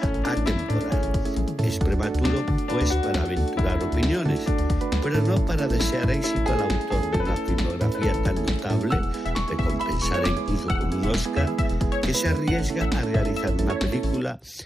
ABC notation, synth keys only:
X:1
M:4/4
L:1/16
Q:1/4=135
K:A
V:1 name="Synth keys"
[A,CEA]2 [A,CEA]3 z [A,CEA]2 [A,CEG]2 z [A,CEG]2 z [A,CEA]2 | [A,DFA]2 [A,DFA]3 z [A,DFA]2 [A,DFB]2 z [A,DFA]2 z [A,DFA]2 | [A,DFA]2 [A,DFA]3 z [A,DFA]2 [A,DFA]2 z [A,DFB]2 z [A,CEA]2- | [A,CEA] z [A,CEA]3 z [A,CEA]2 [A,CEA]2 z [A,CEA]2 z [A,CEA]2 |
[A,CEA]2 [A,CEA]3 z [A,CEB]2 [A,CEB]2 z [A,CEG]2 z [A,CEA]2 | [G,B,EG]2 [G,B,EG]2 z [G,B,EG]2 [G,B,EG]2 z [G,B,EG]2 z [G,B,EG]2 z | [G,B,EG]2 [G,B,EG]2 z [G,B,EG]2 [G,B,EG]2 z [G,B,EG]2 z [G,B,EB]2 z | [A,CEA]2 [A,CEA]2 z [A,CEA]2 [A,CEA]2 z [A,CEA]2 z [A,CEA]2 z |]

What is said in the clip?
atemporal. Es prematuro, pues, para aventurar opiniones, pero no para desear éxito al autor de una filmografía tan notable, recompensada incluso con un Oscar, que se arriesga a realizar una película